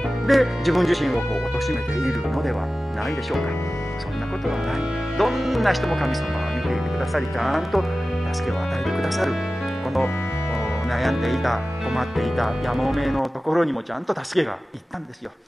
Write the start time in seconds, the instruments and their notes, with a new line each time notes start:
0.03 fingered electric bass A#1, grand piano A#2 A#3 B3 D4 F4 G#4, saxophone section D4 F4 A#4
0.39 saxophone section A#4
0.77 saxophone section G#4
1.14 fingered electric bass A#1, saxophone section B4
1.51 fingered electric bass C#2, saxophone section B4
1.87 fingered electric bass D2, saxophone section A#4
2.24 fingered electric bass D#2, grand piano D#3 C#4 D#4 F4 G#4 A#4, saxophone section C#4 F4 G#4
2.99 saxophone section A#3
3.34 fingered electric bass E2, grand piano D3 E3 F#3 C#4 G#4 E5, saxophone section D3 G#3 B3
3.71 fingered electric bass G1
4.07 fingered electric bass G#1, saxophone section C#4
4.44 fingered electric bass A1, grand piano A2 B3 C#4 E4 G#4 B4, saxophone section G#3 C#4 E4
5.19 saxophone section E4
5.54 fingered electric bass B1, grand piano B2 B3 D#4 F#4 A4 A#4, saxophone section F#3 A3 D#4
5.62 grand piano B4
5.91 fingered electric bass D2
6.28 fingered electric bass D#2
6.64 fingered electric bass E2, grand piano D3 E3 E4 F#4 G4 B4, saxophone section D3 G3 B3
7.37 saxophone section A3
7.74 fingered electric bass E2, saxophone section D3 G3 B3
8.13 fingered electric bass E2
8.48 fingered electric bass F2, saxophone section C#4
8.84 fingered electric bass F#2, saxophone section G#3 A3 E4, grand piano B3 E4 F#4 G#4 B4
9.60 saxophone section C#4
9.96 fingered electric bass F#2, saxophone section G#3 B3 E4
10.32 fingered electric bass D2
10.68 fingered electric bass D#2
11.05 fingered electric bass E2, grand piano E3 A3 C#4 E4 A4 C#5, saxophone section E3 A3 C#4
11.80 saxophone section A3
12.15 fingered electric bass E2, grand piano D3 E3 E4 F#4 G#4 B4, saxophone section D3 G#3 B3
12.52 fingered electric bass G1
12.89 fingered electric bass G#1, saxophone section C#4